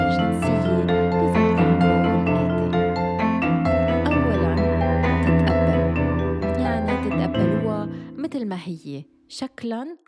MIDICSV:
0, 0, Header, 1, 6, 480
1, 0, Start_track
1, 0, Key_signature, 0, "minor"
1, 0, Tempo, 461538
1, 1879, Time_signature, 4, 2, 24, 8
1, 10015, End_track
2, 0, Start_track
2, 0, Title_t, "Grand piano"
2, 0, Program_c, 0, 0
2, 0, Note_on_c, 0, 77, 119
2, 269, Note_off_c, 0, 77, 0
2, 440, Note_on_c, 0, 76, 99
2, 751, Note_off_c, 0, 76, 0
2, 923, Note_on_c, 0, 77, 99
2, 1159, Note_on_c, 0, 81, 85
2, 1232, Note_off_c, 0, 77, 0
2, 1471, Note_off_c, 0, 81, 0
2, 1637, Note_on_c, 0, 77, 86
2, 1864, Note_off_c, 0, 77, 0
2, 1879, Note_on_c, 0, 77, 127
2, 2191, Note_off_c, 0, 77, 0
2, 2353, Note_on_c, 0, 76, 96
2, 2669, Note_off_c, 0, 76, 0
2, 2840, Note_on_c, 0, 77, 96
2, 3080, Note_on_c, 0, 81, 90
2, 3151, Note_off_c, 0, 77, 0
2, 3391, Note_off_c, 0, 81, 0
2, 3557, Note_on_c, 0, 77, 87
2, 3799, Note_on_c, 0, 76, 124
2, 3870, Note_off_c, 0, 77, 0
2, 4111, Note_off_c, 0, 76, 0
2, 4281, Note_on_c, 0, 74, 95
2, 4592, Note_off_c, 0, 74, 0
2, 4761, Note_on_c, 0, 76, 90
2, 5003, Note_on_c, 0, 79, 89
2, 5072, Note_off_c, 0, 76, 0
2, 5312, Note_off_c, 0, 79, 0
2, 5479, Note_on_c, 0, 76, 83
2, 5701, Note_off_c, 0, 76, 0
2, 5717, Note_on_c, 0, 76, 111
2, 6030, Note_off_c, 0, 76, 0
2, 6203, Note_on_c, 0, 74, 80
2, 6512, Note_off_c, 0, 74, 0
2, 6681, Note_on_c, 0, 76, 90
2, 6918, Note_on_c, 0, 79, 86
2, 6992, Note_off_c, 0, 76, 0
2, 7230, Note_off_c, 0, 79, 0
2, 7391, Note_on_c, 0, 76, 72
2, 7635, Note_on_c, 0, 72, 95
2, 7708, Note_off_c, 0, 76, 0
2, 7860, Note_off_c, 0, 72, 0
2, 10015, End_track
3, 0, Start_track
3, 0, Title_t, "French horn"
3, 0, Program_c, 1, 60
3, 0, Note_on_c, 1, 69, 52
3, 124, Note_off_c, 1, 69, 0
3, 198, Note_on_c, 1, 69, 65
3, 366, Note_off_c, 1, 69, 0
3, 441, Note_on_c, 1, 69, 80
3, 608, Note_off_c, 1, 69, 0
3, 680, Note_on_c, 1, 69, 95
3, 847, Note_off_c, 1, 69, 0
3, 918, Note_on_c, 1, 69, 97
3, 1086, Note_off_c, 1, 69, 0
3, 1155, Note_on_c, 1, 69, 96
3, 1324, Note_off_c, 1, 69, 0
3, 1397, Note_on_c, 1, 69, 119
3, 1565, Note_off_c, 1, 69, 0
3, 1638, Note_on_c, 1, 69, 101
3, 1806, Note_off_c, 1, 69, 0
3, 1878, Note_on_c, 1, 69, 109
3, 2046, Note_off_c, 1, 69, 0
3, 2119, Note_on_c, 1, 69, 105
3, 2287, Note_off_c, 1, 69, 0
3, 2361, Note_on_c, 1, 69, 96
3, 2528, Note_off_c, 1, 69, 0
3, 2596, Note_on_c, 1, 69, 94
3, 2765, Note_off_c, 1, 69, 0
3, 2839, Note_on_c, 1, 69, 78
3, 3007, Note_off_c, 1, 69, 0
3, 3074, Note_on_c, 1, 69, 68
3, 3244, Note_off_c, 1, 69, 0
3, 3324, Note_on_c, 1, 69, 56
3, 3490, Note_off_c, 1, 69, 0
3, 3802, Note_on_c, 1, 71, 55
3, 3969, Note_off_c, 1, 71, 0
3, 4038, Note_on_c, 1, 71, 70
3, 4206, Note_off_c, 1, 71, 0
3, 4281, Note_on_c, 1, 71, 74
3, 4448, Note_off_c, 1, 71, 0
3, 4523, Note_on_c, 1, 71, 91
3, 4689, Note_off_c, 1, 71, 0
3, 4760, Note_on_c, 1, 71, 93
3, 4928, Note_off_c, 1, 71, 0
3, 5001, Note_on_c, 1, 71, 97
3, 5169, Note_off_c, 1, 71, 0
3, 5242, Note_on_c, 1, 71, 96
3, 5409, Note_off_c, 1, 71, 0
3, 5479, Note_on_c, 1, 71, 84
3, 5647, Note_off_c, 1, 71, 0
3, 5723, Note_on_c, 1, 71, 95
3, 5890, Note_off_c, 1, 71, 0
3, 5962, Note_on_c, 1, 71, 92
3, 6129, Note_off_c, 1, 71, 0
3, 6196, Note_on_c, 1, 71, 83
3, 6365, Note_off_c, 1, 71, 0
3, 6441, Note_on_c, 1, 71, 81
3, 6608, Note_off_c, 1, 71, 0
3, 6684, Note_on_c, 1, 71, 63
3, 6850, Note_off_c, 1, 71, 0
3, 6925, Note_on_c, 1, 71, 55
3, 7091, Note_off_c, 1, 71, 0
3, 7163, Note_on_c, 1, 71, 49
3, 7330, Note_off_c, 1, 71, 0
3, 10015, End_track
4, 0, Start_track
4, 0, Title_t, "Marimba"
4, 0, Program_c, 2, 12
4, 0, Note_on_c, 2, 72, 99
4, 197, Note_on_c, 2, 64, 94
4, 271, Note_off_c, 2, 72, 0
4, 439, Note_on_c, 2, 62, 105
4, 510, Note_off_c, 2, 64, 0
4, 679, Note_on_c, 2, 65, 92
4, 751, Note_off_c, 2, 62, 0
4, 921, Note_on_c, 2, 69, 110
4, 991, Note_off_c, 2, 65, 0
4, 1163, Note_on_c, 2, 72, 95
4, 1232, Note_off_c, 2, 69, 0
4, 1402, Note_on_c, 2, 60, 90
4, 1472, Note_off_c, 2, 72, 0
4, 1642, Note_on_c, 2, 62, 117
4, 1712, Note_off_c, 2, 60, 0
4, 1881, Note_on_c, 2, 72, 103
4, 1952, Note_off_c, 2, 62, 0
4, 2122, Note_on_c, 2, 64, 85
4, 2192, Note_off_c, 2, 72, 0
4, 2359, Note_on_c, 2, 62, 116
4, 2432, Note_off_c, 2, 64, 0
4, 2597, Note_on_c, 2, 65, 88
4, 2671, Note_off_c, 2, 62, 0
4, 2839, Note_on_c, 2, 69, 109
4, 2910, Note_off_c, 2, 65, 0
4, 3077, Note_on_c, 2, 72, 99
4, 3151, Note_off_c, 2, 69, 0
4, 3315, Note_on_c, 2, 60, 90
4, 3390, Note_off_c, 2, 72, 0
4, 3556, Note_on_c, 2, 62, 119
4, 3630, Note_off_c, 2, 60, 0
4, 3799, Note_on_c, 2, 72, 102
4, 3870, Note_off_c, 2, 62, 0
4, 4038, Note_on_c, 2, 64, 85
4, 4111, Note_off_c, 2, 72, 0
4, 4278, Note_on_c, 2, 62, 115
4, 4351, Note_off_c, 2, 64, 0
4, 4518, Note_on_c, 2, 67, 87
4, 4590, Note_off_c, 2, 62, 0
4, 4757, Note_on_c, 2, 71, 109
4, 4830, Note_off_c, 2, 67, 0
4, 5001, Note_on_c, 2, 72, 86
4, 5070, Note_off_c, 2, 71, 0
4, 5241, Note_on_c, 2, 60, 83
4, 5312, Note_off_c, 2, 72, 0
4, 5481, Note_on_c, 2, 62, 102
4, 5552, Note_off_c, 2, 60, 0
4, 5721, Note_on_c, 2, 72, 84
4, 5792, Note_off_c, 2, 62, 0
4, 5961, Note_on_c, 2, 64, 76
4, 6032, Note_off_c, 2, 72, 0
4, 6197, Note_on_c, 2, 62, 105
4, 6272, Note_off_c, 2, 64, 0
4, 6438, Note_on_c, 2, 67, 85
4, 6510, Note_off_c, 2, 62, 0
4, 6680, Note_on_c, 2, 71, 101
4, 6750, Note_off_c, 2, 67, 0
4, 6920, Note_on_c, 2, 72, 79
4, 6991, Note_off_c, 2, 71, 0
4, 7158, Note_on_c, 2, 60, 76
4, 7231, Note_off_c, 2, 72, 0
4, 7398, Note_on_c, 2, 62, 104
4, 7470, Note_off_c, 2, 60, 0
4, 7640, Note_on_c, 2, 64, 95
4, 7711, Note_off_c, 2, 62, 0
4, 7862, Note_off_c, 2, 64, 0
4, 10015, End_track
5, 0, Start_track
5, 0, Title_t, "Cello"
5, 0, Program_c, 3, 42
5, 201, Note_on_c, 3, 57, 84
5, 380, Note_off_c, 3, 57, 0
5, 438, Note_on_c, 3, 48, 92
5, 619, Note_off_c, 3, 48, 0
5, 919, Note_on_c, 3, 53, 93
5, 1099, Note_off_c, 3, 53, 0
5, 1400, Note_on_c, 3, 57, 121
5, 1579, Note_off_c, 3, 57, 0
5, 1644, Note_on_c, 3, 52, 100
5, 1822, Note_off_c, 3, 52, 0
5, 2120, Note_on_c, 3, 57, 93
5, 2299, Note_off_c, 3, 57, 0
5, 2362, Note_on_c, 3, 48, 89
5, 2541, Note_off_c, 3, 48, 0
5, 2837, Note_on_c, 3, 53, 89
5, 3018, Note_off_c, 3, 53, 0
5, 3317, Note_on_c, 3, 57, 119
5, 3498, Note_off_c, 3, 57, 0
5, 3561, Note_on_c, 3, 52, 104
5, 3740, Note_off_c, 3, 52, 0
5, 4037, Note_on_c, 3, 59, 90
5, 4218, Note_off_c, 3, 59, 0
5, 4278, Note_on_c, 3, 48, 84
5, 4458, Note_off_c, 3, 48, 0
5, 4757, Note_on_c, 3, 55, 77
5, 4938, Note_off_c, 3, 55, 0
5, 5234, Note_on_c, 3, 59, 110
5, 5416, Note_off_c, 3, 59, 0
5, 5475, Note_on_c, 3, 52, 87
5, 5656, Note_off_c, 3, 52, 0
5, 5956, Note_on_c, 3, 59, 73
5, 6137, Note_off_c, 3, 59, 0
5, 6195, Note_on_c, 3, 48, 79
5, 6376, Note_off_c, 3, 48, 0
5, 6672, Note_on_c, 3, 55, 80
5, 6854, Note_off_c, 3, 55, 0
5, 7156, Note_on_c, 3, 59, 99
5, 7337, Note_off_c, 3, 59, 0
5, 7395, Note_on_c, 3, 52, 91
5, 7576, Note_off_c, 3, 52, 0
5, 7634, Note_on_c, 3, 52, 91
5, 7859, Note_off_c, 3, 52, 0
5, 10015, End_track
6, 0, Start_track
6, 0, Title_t, "Cello"
6, 0, Program_c, 4, 42
6, 0, Note_on_c, 4, 41, 102
6, 3660, Note_off_c, 4, 41, 0
6, 3798, Note_on_c, 4, 40, 106
6, 7501, Note_off_c, 4, 40, 0
6, 7638, Note_on_c, 4, 45, 86
6, 7861, Note_off_c, 4, 45, 0
6, 10015, End_track
0, 0, End_of_file